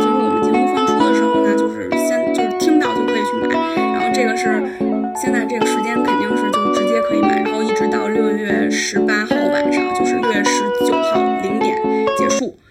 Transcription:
Already playing: fm electric piano A3 D4 F#4, clean electric guitar A4
0.42 fm electric piano A3 D4 F#4
0.54 clean electric guitar F#4
0.77 clean electric guitar A4
0.88 fm electric piano A3 D4 F#4
1.00 fm electric piano A3 C#4 E4, clean electric guitar B4
1.34 fm electric piano A3 C#4 E4
1.92 fm electric piano B3 D4 F#4, clean electric guitar E4
2.27 fm electric piano B3 D4 F#4
2.38 clean electric guitar F#4
2.61 fm electric piano B3 D4 F#4
2.85 clean electric guitar B4
2.96 fm electric piano B3 D4 F#4
3.08 clean electric guitar B4
3.42 fm electric piano B3 D4 F#4
3.54 clean electric guitar E4
3.77 fm electric piano A3 C#4 F#4, clean electric guitar F#4
4.00 clean electric guitar F#4
4.11 fm electric piano A3 C#4 F#4
4.46 fm electric piano A3 C#4 F#4
4.81 fm electric piano A3 C#4 F#4
4.92 fm electric piano E5
5.04 fm electric piano F#5
5.15 fm electric piano A5
5.27 fm electric piano A3 C#4 F#4
5.61 fm electric piano B3 D4 F#4, clean electric guitar A4
5.96 fm electric piano B3 D4 F#4
6.08 clean electric guitar B4
6.30 fm electric piano B3 D4 F#4
6.54 clean electric guitar D5
6.65 fm electric piano B3 D4 F#4
6.77 clean electric guitar D5
7.11 fm electric piano B3 D4 E4
7.23 fm electric piano A3 D4 F#4, clean electric guitar G4
7.46 clean electric guitar A4
7.69 clean electric guitar A4
7.81 fm electric piano A3 D4 F#4
8.15 fm electric piano A3 D4 F#4
8.50 fm electric piano A3 D4 F#4
8.96 fm electric piano A3 D4 F#4
9.31 fm electric piano B3 D4 F#4, clean electric guitar D4
9.65 fm electric piano B3 D4 F#4
9.77 clean electric guitar F#4
10.00 fm electric piano B3 D4 F#4
10.23 clean electric guitar B4
10.34 fm electric piano B3 D4 F#4
10.46 clean electric guitar B4
10.81 fm electric piano B3 D4 F#4
10.92 clean electric guitar E4
11.15 fm electric piano A3 C#4 F#4, clean electric guitar F#4
11.50 fm electric piano A3 C#4 F#4
11.61 clean electric guitar A4
11.84 fm electric piano A3 C#4 F#4
12.07 clean electric guitar C#5
12.19 fm electric piano A3 C#4 F#4
12.30 clean electric guitar C#5

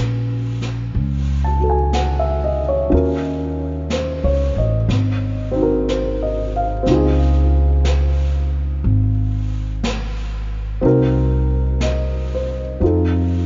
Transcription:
Already playing: upright bass A#1, grand piano C#4 E4 F#4 B4
0.61 snare
0.95 upright bass C#2, brush sweep
1.44 grand piano A5
1.60 grand piano F#4 A4
1.70 grand piano G#5
1.93 grand piano F#5, brush sweep, snare, hi-hat pedal
2.19 grand piano E5
2.44 grand piano D#5
2.69 grand piano C#5
2.90 upright bass D#2, grand piano C#4 F4 F#4, brush sweep
2.95 grand piano A#4
3.90 grand piano C5, brush sweep, snare, hi-hat pedal
4.24 upright bass C#2, grand piano C#5
4.56 upright bass A1, grand piano D#5
4.89 upright bass G#1, brush sweep, snare
5.52 grand piano C4 D#4
5.58 grand piano F#4
5.63 grand piano A#4
5.89 grand piano C5, brush sweep, snare, hi-hat pedal
6.23 grand piano D#5
6.56 grand piano F5
6.83 upright bass C#2, grand piano C4, brush sweep, snare
6.87 grand piano D#4 F4
6.94 grand piano G#4
7.85 brush sweep, snare, hi-hat pedal
8.84 upright bass G#1, brush sweep
9.83 brush sweep, snare, hi-hat pedal
10.81 upright bass C2, grand piano C4 D#4 F#4, brush sweep
10.86 grand piano A#4
11.81 grand piano D#5, brush sweep, snare, hi-hat pedal
12.35 grand piano C5
12.80 upright bass F2, grand piano C4 D#4 F4, brush sweep
12.85 grand piano A4

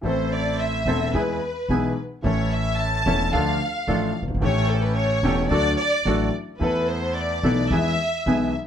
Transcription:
0.01 upright bass A1, grand piano A1 A2 E3 A3 C4, bandoneon C4 E4 A4
0.06 grand piano A4, violin section C5
0.33 violin section D5
0.60 violin section E5
0.86 upright bass E1, grand piano E1 E2 E3 A3 C4 A4, bandoneon C4 E4 A4
1.14 upright bass E2, grand piano E2 E3 G#3 B3 G#4, bandoneon B3 E4 G#4, violin section B4
1.69 upright bass B1, grand piano B1 B2 E3 G#3 B3 G#4, bandoneon B3 E4 G#4
2.22 grand piano A1 A2 E3 A3 C#4 A4, upright bass A1, bandoneon C#4 E4 A4, violin section C#5
2.53 violin section E5
2.80 violin section A5
3.05 upright bass E1, grand piano E1 E2 E3 A3 C#4 A4, bandoneon C#4 E4 A4
3.32 upright bass D2, grand piano D2 D3 F3 A3 D4 A4, bandoneon D4 F4 A4, violin section F5
3.87 upright bass A1, grand piano A1 A2 F3 A3 D4 A4, bandoneon D4 F4 A4
4.22 upright bass F#1, grand piano F#1
4.28 upright bass G1, grand piano G1
4.34 upright bass G#1, grand piano G#1
4.40 upright bass A1, grand piano A1 A2 E3 A3 C#4, bandoneon C#4 G4 A4, violin section C#5
4.45 grand piano G4
4.70 violin section A4
4.83 violin section B4
4.95 violin section C#5
5.23 upright bass E1, grand piano E1 E2 E3 A3 C#4 G4, bandoneon C#4 G4 A4
5.50 upright bass D2, grand piano D2 D3 F#3 A3 D4 A4, bandoneon D4 F#4 A4, violin section D5
5.78 violin section D5
6.05 upright bass A1, grand piano A1 A2 F#3 A3 D4 A4, bandoneon D4 F#4 A4
6.59 upright bass E2, grand piano E2 E3 A3 B3, bandoneon B3 E4 A4, violin section B4
6.63 grand piano A4
6.88 violin section C5
7.15 violin section D5
7.43 upright bass B1, grand piano B1 B2 E3 A3 B3 A4, bandoneon B3 E4 A4
7.71 upright bass E2, grand piano E2 E3 G#3 B3 G#4, bandoneon B3 E4 G#4, violin section E5
8.26 upright bass B1, grand piano B1 B2 E3 G#3 B3 G#4, bandoneon B3 E4 G#4

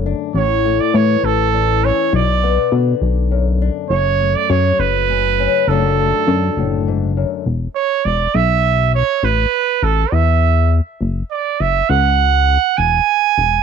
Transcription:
Already playing: analog synth bass F#1, steel-string acoustic guitar F#2 D3 A3
0.06 steel-string acoustic guitar D4
0.34 analog synth bass A1, steel-string acoustic guitar A2, trumpet C#5
0.65 steel-string acoustic guitar A3
0.80 trumpet D5
0.94 analog synth bass A2, steel-string acoustic guitar E3, trumpet C#5
1.23 analog synth bass A1, trumpet A4
1.53 steel-string acoustic guitar E2
1.84 steel-string acoustic guitar C#4, trumpet C#5
2.12 analog synth bass B1, steel-string acoustic guitar B2, trumpet D5
2.43 steel-string acoustic guitar B3
2.72 analog synth bass B2, steel-string acoustic guitar D3
3.02 analog synth bass B1
3.31 steel-string acoustic guitar F#2
3.62 steel-string acoustic guitar D4
3.90 analog synth bass F#1, steel-string acoustic guitar F#2, trumpet C#5
4.21 steel-string acoustic guitar A3
4.36 trumpet D5
4.50 analog synth bass F#2, steel-string acoustic guitar F#3, trumpet C#5
4.79 analog synth bass F#1, trumpet B4
5.09 steel-string acoustic guitar C#3
5.40 steel-string acoustic guitar C#4
5.67 analog synth bass F#1, steel-string acoustic guitar F#2 D3 A3 D4, trumpet A4
5.72 steel-string acoustic guitar F#4
6.00 steel-string acoustic guitar A3
6.27 analog synth bass F#2, steel-string acoustic guitar D3
6.57 analog synth bass F#1, steel-string acoustic guitar A2
6.88 steel-string acoustic guitar G#2
7.17 steel-string acoustic guitar F#2
7.46 analog synth bass E1
7.75 trumpet C#5
8.05 analog synth bass E1, trumpet D5
8.35 analog synth bass B1, trumpet E5
8.95 trumpet C#5
9.23 analog synth bass A1, trumpet B4
9.83 analog synth bass A1, trumpet A4
10.12 analog synth bass E2, trumpet E5
11.01 analog synth bass F#1
11.31 trumpet D5
11.60 analog synth bass F#1, trumpet E5
11.89 analog synth bass C#2, trumpet F#5
12.77 analog synth bass E1, trumpet G#5
13.38 analog synth bass E1

